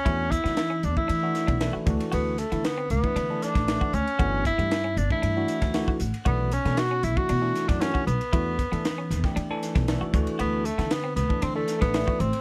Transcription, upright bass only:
X:1
M:4/4
L:1/16
Q:1/4=116
K:Bm
V:1 name="Upright bass" clef=bass
E,,3 E,3 E,, z E,2 z B,,,2 z D,, z | D,,3 D,3 D,, z D,2 z A,,,2 z D,, z | G,,,3 G,,3 G,,, z G,,2 z D,,2 z A,,, z | B,,,3 B,,3 B,,, z B,,2 z F,,2 z B,,, z |
E,,3 E,3 E,, z E,2 z B,,,2 z D,, z | D,,3 D,3 D,, z D,2 z A,,,2 z A,,, z |]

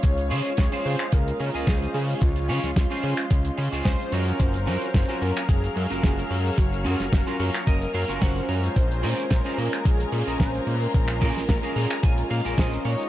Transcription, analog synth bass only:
X:1
M:4/4
L:1/16
Q:"Swing 16ths" 1/4=110
K:Gblyd
V:1 name="Analog synth bass" clef=bass
D,,2 D, z D,, z D, z D,, z D, D,, D,, z D, z | D,,2 D, D,, D,, z D, z D,, z D, D,, D,, z G,, z | G,,,2 G,, z G,,, z G,, z G,,, z G,, G,,, G,,, z G,, z | G,,,2 G,, G,,, G,,, z G,, z G,,, z G,, G,,, G,,, z G,, z |
B,,,2 B,, z B,,, z B,, z B,,, z B,, B,,, B,,, z B,, z | B,,,2 B,, B,,, B,,, z B,, z B,,, z B,, B,,, B,,, z B,, z |]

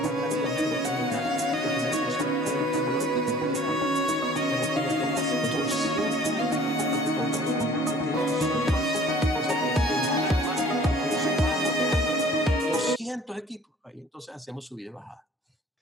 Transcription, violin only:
X:1
M:4/4
L:1/16
Q:1/4=111
K:Ebm
V:1 name="Violin"
c3 e3 g2 f3 e3 d2 | c8- c2 d6 | e3 f3 e4 d2 e3 f | g8 z4 c2 d2 |
e3 g3 b2 a3 g3 f2 | e12 B2 c2 |]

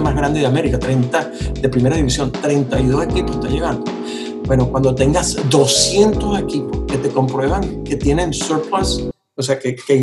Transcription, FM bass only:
X:1
M:4/4
L:1/16
Q:"Swing 16ths" 1/4=79
K:G#phr
V:1 name="FM bass" clef=bass
G,,,2 z4 z F,,,3 G,,,2 z2 =G,,,2 | G,,,2 z4 z ^A,,,3 A,,,2 z2 ^E,,,2 | F,,,2 z4 z G,,,3 G,,,2 z2 ^E,,,2 |]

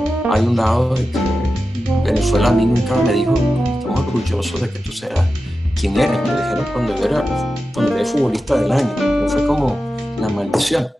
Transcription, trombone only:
X:1
M:4/4
L:1/8
Q:"Swing" 1/4=200
K:Cdor
V:1 name="Trombone"
E B, z6 | z4 C D F E | =E A, C E F E D =B,- | =B,2 z6 |
z8 | z8 | z8 | z8 |
z8 |]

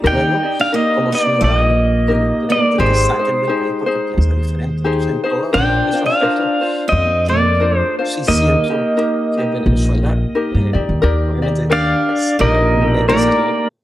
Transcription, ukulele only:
X:1
M:4/4
L:1/8
Q:"Swing" 1/4=87
K:Eb
V:1 name="Ukulele"
[EGBd] [EGd] [EGB] [EG]3 [EGB] [EGd] | [EGAc] [EAc] [EGAc] [EAc]3 [EGAc] [EAc] | [DFBc] [DFc] [DFBc] [Fc]3 [DFBc] [DFc] | [EGB] [EG] [EGB] [EG]3 [EGB] [EGd] |
[EGBd] [EGd] [GBd] [Gd] [EGB] [EG] [EGBd]2 |]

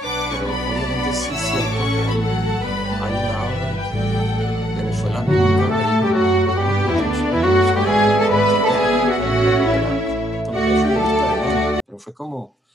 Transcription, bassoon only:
X:1
M:3/4
L:1/16
Q:1/4=137
K:F#phr
V:1 name="Bassoon" clef=bass
z12 | z12 | z12 | z12 |
F,3 G, A,3 G, F,3 F, | G,3 E, D,3 E, F,3 G, | B,12 | A,12- |
A,12 |]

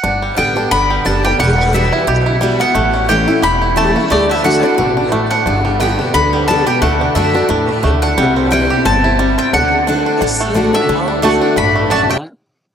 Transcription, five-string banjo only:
X:1
M:4/4
L:1/8
Q:"Swing" 1/4=177
K:G
V:1 name="Five-string banjo"
D G, B, D B, G, D G | G, B,2 E G E G, B, | A, ^C G E G E A, C | A, D D D D D A, D |
D G, B, D B, G, D G | A, D D D D D A, D | G, C E G C E G, C | D2 D D D A, D D |
D D A, D D A, D A, |]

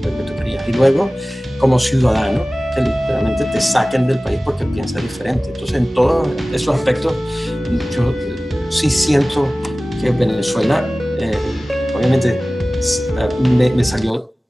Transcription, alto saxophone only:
X:1
M:4/4
L:1/16
Q:"Swing 16ths" 1/4=85
K:D
V:1 name="Alto saxophone"
d6 B4- B c d2 e2- | e8- e2 z6 | F6 A4 B6 | A6- A G3 B2 c2 B2 |
A2 c4 B4 A4 G2 |]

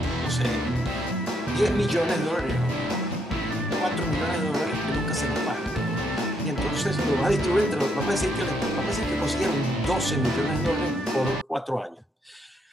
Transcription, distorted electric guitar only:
X:1
M:4/4
L:1/8
Q:1/4=147
K:Em
V:1 name="Distorted electric guitar" clef=bass
[E,,B,,E,] [E,,B,,] [D,A,D] [E,,B,,] [C,G,C] z2 [E,,B,,E,] | [E,,B,,] [A,,E,A,] z2 [E,,B,,] [G,,D,G,] z2 | [A,,E,A,] [A,,E,] [G,DG] [A,,E,] [=F,C=F] z2 [A,,E,A,] | [A,,E,] [D,A,D] z2 [A,,E,] [C,G,C] z2 |
[G,,D,G,] [G,,D,] [E,B,E] [G,,D,] [D,A,D] z2 [G,,D,G,] | [A,,E,A,] [C,G,C] [G,,D,G,] [A,,E,A,] [D,A,D]2 [A,,E,A,]2 | [G,,D,G,] [G,,D,] [E,B,E] [G,,D,] [D,A,D] z2 [G,,D,G,] |]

